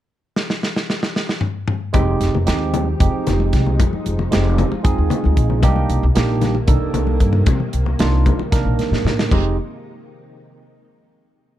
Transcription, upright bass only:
0, 0, Header, 1, 3, 480
1, 0, Start_track
1, 0, Tempo, 527241
1, 81, Time_signature, 7, 3, 24, 8
1, 10547, End_track
2, 0, Start_track
2, 0, Title_t, "Upright bass"
2, 0, Program_c, 0, 32
2, 1768, Note_on_c, 0, 29, 97
2, 1972, Note_off_c, 0, 29, 0
2, 2006, Note_on_c, 0, 29, 82
2, 2109, Note_off_c, 0, 29, 0
2, 2132, Note_on_c, 0, 29, 78
2, 2233, Note_off_c, 0, 29, 0
2, 2256, Note_on_c, 0, 39, 90
2, 2661, Note_off_c, 0, 39, 0
2, 2735, Note_on_c, 0, 29, 91
2, 2835, Note_off_c, 0, 29, 0
2, 2983, Note_on_c, 0, 29, 76
2, 3181, Note_off_c, 0, 29, 0
2, 3217, Note_on_c, 0, 36, 85
2, 3418, Note_off_c, 0, 36, 0
2, 3458, Note_on_c, 0, 41, 97
2, 3557, Note_off_c, 0, 41, 0
2, 3699, Note_on_c, 0, 29, 83
2, 3899, Note_off_c, 0, 29, 0
2, 3940, Note_on_c, 0, 29, 89
2, 4241, Note_off_c, 0, 29, 0
2, 4413, Note_on_c, 0, 41, 88
2, 4513, Note_off_c, 0, 41, 0
2, 4535, Note_on_c, 0, 39, 79
2, 4634, Note_off_c, 0, 39, 0
2, 4781, Note_on_c, 0, 38, 86
2, 4878, Note_off_c, 0, 38, 0
2, 4891, Note_on_c, 0, 34, 86
2, 5127, Note_off_c, 0, 34, 0
2, 5127, Note_on_c, 0, 36, 96
2, 5331, Note_off_c, 0, 36, 0
2, 5367, Note_on_c, 0, 36, 84
2, 5469, Note_off_c, 0, 36, 0
2, 5491, Note_on_c, 0, 36, 89
2, 5591, Note_off_c, 0, 36, 0
2, 5605, Note_on_c, 0, 34, 92
2, 6012, Note_off_c, 0, 34, 0
2, 6080, Note_on_c, 0, 36, 102
2, 6184, Note_off_c, 0, 36, 0
2, 6316, Note_on_c, 0, 36, 79
2, 6523, Note_off_c, 0, 36, 0
2, 6555, Note_on_c, 0, 43, 93
2, 6762, Note_off_c, 0, 43, 0
2, 6797, Note_on_c, 0, 48, 97
2, 6902, Note_off_c, 0, 48, 0
2, 7040, Note_on_c, 0, 36, 88
2, 7245, Note_off_c, 0, 36, 0
2, 7280, Note_on_c, 0, 36, 90
2, 7586, Note_off_c, 0, 36, 0
2, 7764, Note_on_c, 0, 48, 87
2, 7865, Note_off_c, 0, 48, 0
2, 7872, Note_on_c, 0, 34, 81
2, 7978, Note_off_c, 0, 34, 0
2, 8115, Note_on_c, 0, 45, 79
2, 8220, Note_off_c, 0, 45, 0
2, 8233, Note_on_c, 0, 45, 79
2, 8440, Note_off_c, 0, 45, 0
2, 8481, Note_on_c, 0, 29, 83
2, 8705, Note_off_c, 0, 29, 0
2, 10547, End_track
3, 0, Start_track
3, 0, Title_t, "Muted upright bass strokes"
3, 2855, Note_on_c, 9, 29, 30
3, 2946, Note_off_c, 9, 29, 0
3, 3580, Note_on_c, 9, 29, 31
3, 3671, Note_off_c, 9, 29, 0
3, 4297, Note_on_c, 9, 29, 38
3, 4388, Note_off_c, 9, 29, 0
3, 6205, Note_on_c, 9, 29, 36
3, 6296, Note_off_c, 9, 29, 0
3, 6917, Note_on_c, 9, 29, 36
3, 7009, Note_off_c, 9, 29, 0
3, 7638, Note_on_c, 9, 29, 33
3, 7729, Note_off_c, 9, 29, 0
3, 10547, End_track
0, 0, End_of_file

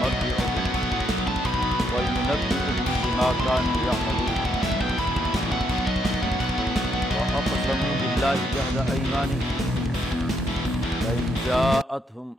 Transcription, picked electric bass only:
0, 0, Header, 1, 2, 480
1, 0, Start_track
1, 0, Tempo, 353982
1, 46, Time_signature, 4, 2, 24, 8
1, 16021, End_track
2, 0, Start_track
2, 0, Title_t, "Picked electric bass"
2, 0, Program_c, 0, 34
2, 52, Note_on_c, 0, 35, 101
2, 405, Note_off_c, 0, 35, 0
2, 524, Note_on_c, 0, 35, 108
2, 702, Note_off_c, 0, 35, 0
2, 769, Note_on_c, 0, 42, 111
2, 945, Note_off_c, 0, 42, 0
2, 1003, Note_on_c, 0, 35, 108
2, 1181, Note_off_c, 0, 35, 0
2, 1246, Note_on_c, 0, 45, 88
2, 1423, Note_off_c, 0, 45, 0
2, 1477, Note_on_c, 0, 35, 96
2, 1835, Note_off_c, 0, 35, 0
2, 1966, Note_on_c, 0, 35, 99
2, 2321, Note_off_c, 0, 35, 0
2, 2441, Note_on_c, 0, 35, 110
2, 2620, Note_off_c, 0, 35, 0
2, 2684, Note_on_c, 0, 42, 101
2, 2861, Note_off_c, 0, 42, 0
2, 2924, Note_on_c, 0, 35, 99
2, 3101, Note_off_c, 0, 35, 0
2, 3164, Note_on_c, 0, 45, 91
2, 3341, Note_off_c, 0, 45, 0
2, 3405, Note_on_c, 0, 42, 85
2, 3760, Note_off_c, 0, 42, 0
2, 3884, Note_on_c, 0, 28, 101
2, 4239, Note_off_c, 0, 28, 0
2, 4365, Note_on_c, 0, 28, 98
2, 4541, Note_off_c, 0, 28, 0
2, 4603, Note_on_c, 0, 35, 106
2, 4780, Note_off_c, 0, 35, 0
2, 4841, Note_on_c, 0, 28, 108
2, 5019, Note_off_c, 0, 28, 0
2, 5075, Note_on_c, 0, 39, 77
2, 5255, Note_off_c, 0, 39, 0
2, 5314, Note_on_c, 0, 28, 100
2, 5672, Note_off_c, 0, 28, 0
2, 5791, Note_on_c, 0, 28, 98
2, 6150, Note_off_c, 0, 28, 0
2, 6274, Note_on_c, 0, 28, 102
2, 6454, Note_off_c, 0, 28, 0
2, 6516, Note_on_c, 0, 35, 102
2, 6695, Note_off_c, 0, 35, 0
2, 6762, Note_on_c, 0, 28, 102
2, 6939, Note_off_c, 0, 28, 0
2, 7001, Note_on_c, 0, 39, 97
2, 7178, Note_off_c, 0, 39, 0
2, 7243, Note_on_c, 0, 33, 97
2, 7597, Note_off_c, 0, 33, 0
2, 7721, Note_on_c, 0, 35, 98
2, 8075, Note_off_c, 0, 35, 0
2, 8200, Note_on_c, 0, 35, 106
2, 8377, Note_off_c, 0, 35, 0
2, 8442, Note_on_c, 0, 42, 103
2, 8618, Note_off_c, 0, 42, 0
2, 8680, Note_on_c, 0, 35, 101
2, 8857, Note_off_c, 0, 35, 0
2, 8918, Note_on_c, 0, 45, 96
2, 9095, Note_off_c, 0, 45, 0
2, 9162, Note_on_c, 0, 35, 90
2, 9515, Note_off_c, 0, 35, 0
2, 9637, Note_on_c, 0, 35, 101
2, 9992, Note_off_c, 0, 35, 0
2, 10117, Note_on_c, 0, 35, 99
2, 10294, Note_off_c, 0, 35, 0
2, 10354, Note_on_c, 0, 42, 93
2, 10532, Note_off_c, 0, 42, 0
2, 10604, Note_on_c, 0, 35, 101
2, 10778, Note_off_c, 0, 35, 0
2, 10851, Note_on_c, 0, 45, 82
2, 11023, Note_off_c, 0, 45, 0
2, 11080, Note_on_c, 0, 42, 90
2, 11434, Note_off_c, 0, 42, 0
2, 11561, Note_on_c, 0, 28, 90
2, 11790, Note_off_c, 0, 28, 0
2, 11804, Note_on_c, 0, 28, 76
2, 12032, Note_off_c, 0, 28, 0
2, 12043, Note_on_c, 0, 28, 87
2, 12272, Note_off_c, 0, 28, 0
2, 12283, Note_on_c, 0, 28, 80
2, 12512, Note_off_c, 0, 28, 0
2, 12522, Note_on_c, 0, 28, 84
2, 12752, Note_off_c, 0, 28, 0
2, 12763, Note_on_c, 0, 28, 75
2, 12993, Note_off_c, 0, 28, 0
2, 13006, Note_on_c, 0, 35, 88
2, 13235, Note_off_c, 0, 35, 0
2, 13243, Note_on_c, 0, 28, 72
2, 13474, Note_off_c, 0, 28, 0
2, 13481, Note_on_c, 0, 28, 81
2, 13710, Note_off_c, 0, 28, 0
2, 13718, Note_on_c, 0, 40, 81
2, 13947, Note_off_c, 0, 40, 0
2, 13955, Note_on_c, 0, 28, 94
2, 14191, Note_off_c, 0, 28, 0
2, 14204, Note_on_c, 0, 28, 85
2, 14435, Note_off_c, 0, 28, 0
2, 14443, Note_on_c, 0, 35, 93
2, 14676, Note_off_c, 0, 35, 0
2, 14692, Note_on_c, 0, 40, 77
2, 14918, Note_off_c, 0, 40, 0
2, 14926, Note_on_c, 0, 28, 79
2, 15158, Note_off_c, 0, 28, 0
2, 15167, Note_on_c, 0, 28, 76
2, 15398, Note_off_c, 0, 28, 0
2, 15410, Note_on_c, 0, 33, 94
2, 15640, Note_off_c, 0, 33, 0
2, 15647, Note_on_c, 0, 33, 83
2, 15879, Note_off_c, 0, 33, 0
2, 15892, Note_on_c, 0, 33, 92
2, 16021, Note_off_c, 0, 33, 0
2, 16021, End_track
0, 0, End_of_file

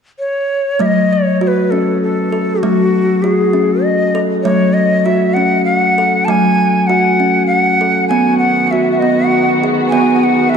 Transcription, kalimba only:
0, 0, Header, 1, 2, 480
1, 0, Start_track
1, 0, Tempo, 609756
1, 627, Time_signature, 3, 2, 24, 8
1, 8317, End_track
2, 0, Start_track
2, 0, Title_t, "Kalimba"
2, 0, Program_c, 0, 108
2, 625, Note_on_c, 0, 57, 66
2, 632, Note_on_c, 0, 54, 74
2, 1107, Note_off_c, 0, 57, 0
2, 1112, Note_on_c, 0, 66, 60
2, 1351, Note_off_c, 0, 66, 0
2, 1355, Note_on_c, 0, 61, 56
2, 1560, Note_off_c, 0, 54, 0
2, 1830, Note_on_c, 0, 69, 59
2, 1833, Note_off_c, 0, 61, 0
2, 2070, Note_off_c, 0, 69, 0
2, 2070, Note_on_c, 0, 54, 76
2, 2072, Note_on_c, 0, 57, 65
2, 2550, Note_on_c, 0, 66, 61
2, 2552, Note_off_c, 0, 57, 0
2, 2782, Note_on_c, 0, 61, 57
2, 2790, Note_off_c, 0, 66, 0
2, 2999, Note_off_c, 0, 54, 0
2, 3266, Note_on_c, 0, 69, 65
2, 3267, Note_off_c, 0, 61, 0
2, 3504, Note_on_c, 0, 57, 66
2, 3505, Note_on_c, 0, 54, 74
2, 3509, Note_off_c, 0, 69, 0
2, 3982, Note_on_c, 0, 66, 62
2, 3988, Note_off_c, 0, 57, 0
2, 4224, Note_on_c, 0, 61, 61
2, 4226, Note_off_c, 0, 66, 0
2, 4436, Note_off_c, 0, 54, 0
2, 4707, Note_off_c, 0, 61, 0
2, 4709, Note_on_c, 0, 69, 62
2, 4946, Note_on_c, 0, 54, 75
2, 4948, Note_on_c, 0, 57, 66
2, 4950, Note_off_c, 0, 69, 0
2, 5428, Note_on_c, 0, 66, 63
2, 5429, Note_off_c, 0, 57, 0
2, 5667, Note_on_c, 0, 61, 57
2, 5669, Note_off_c, 0, 66, 0
2, 5875, Note_off_c, 0, 54, 0
2, 6147, Note_off_c, 0, 61, 0
2, 6148, Note_on_c, 0, 69, 62
2, 6382, Note_on_c, 0, 59, 75
2, 6388, Note_off_c, 0, 69, 0
2, 6869, Note_on_c, 0, 66, 63
2, 7094, Note_off_c, 0, 59, 0
2, 7103, Note_on_c, 0, 59, 60
2, 7108, Note_off_c, 0, 66, 0
2, 7585, Note_off_c, 0, 59, 0
2, 7585, Note_on_c, 0, 68, 63
2, 7812, Note_on_c, 0, 59, 79
2, 7826, Note_off_c, 0, 68, 0
2, 8317, Note_off_c, 0, 59, 0
2, 8317, End_track
0, 0, End_of_file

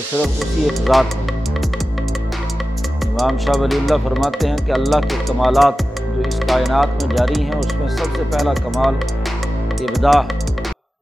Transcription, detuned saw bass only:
0, 0, Header, 1, 2, 480
1, 0, Start_track
1, 0, Key_signature, 0, "minor"
1, 0, Tempo, 346821
1, 335, Time_signature, 4, 2, 24, 8
1, 14845, End_track
2, 0, Start_track
2, 0, Title_t, "Detuned saw bass"
2, 0, Program_c, 0, 39
2, 333, Note_on_c, 0, 33, 103
2, 1042, Note_off_c, 0, 33, 0
2, 1049, Note_on_c, 0, 33, 103
2, 2000, Note_off_c, 0, 33, 0
2, 2018, Note_on_c, 0, 38, 95
2, 2241, Note_off_c, 0, 38, 0
2, 2256, Note_on_c, 0, 33, 101
2, 2963, Note_off_c, 0, 33, 0
2, 2976, Note_on_c, 0, 33, 104
2, 3933, Note_on_c, 0, 38, 106
2, 3954, Note_off_c, 0, 33, 0
2, 4159, Note_off_c, 0, 38, 0
2, 4177, Note_on_c, 0, 33, 101
2, 4884, Note_off_c, 0, 33, 0
2, 4895, Note_on_c, 0, 33, 104
2, 5843, Note_off_c, 0, 33, 0
2, 6097, Note_on_c, 0, 33, 103
2, 6804, Note_off_c, 0, 33, 0
2, 6814, Note_on_c, 0, 33, 103
2, 7762, Note_off_c, 0, 33, 0
2, 8015, Note_on_c, 0, 33, 101
2, 8723, Note_off_c, 0, 33, 0
2, 8732, Note_on_c, 0, 33, 102
2, 9681, Note_off_c, 0, 33, 0
2, 9694, Note_on_c, 0, 38, 97
2, 9919, Note_off_c, 0, 38, 0
2, 9936, Note_on_c, 0, 33, 104
2, 10643, Note_off_c, 0, 33, 0
2, 10659, Note_on_c, 0, 33, 105
2, 11617, Note_on_c, 0, 38, 103
2, 11638, Note_off_c, 0, 33, 0
2, 11841, Note_off_c, 0, 38, 0
2, 11857, Note_on_c, 0, 33, 105
2, 12564, Note_off_c, 0, 33, 0
2, 12573, Note_on_c, 0, 33, 103
2, 13522, Note_off_c, 0, 33, 0
2, 13776, Note_on_c, 0, 33, 104
2, 14483, Note_off_c, 0, 33, 0
2, 14497, Note_on_c, 0, 33, 104
2, 14845, Note_off_c, 0, 33, 0
2, 14845, End_track
0, 0, End_of_file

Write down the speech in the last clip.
صرف اسی ایک ذات میں ہے۔ امام شاہ ولی اللہ فرماتے ہیں کہ اللہ کے کمالات جو اس کائنات میں جاری ہیں، اس میں سب سے پہلا کمال ابدا ہے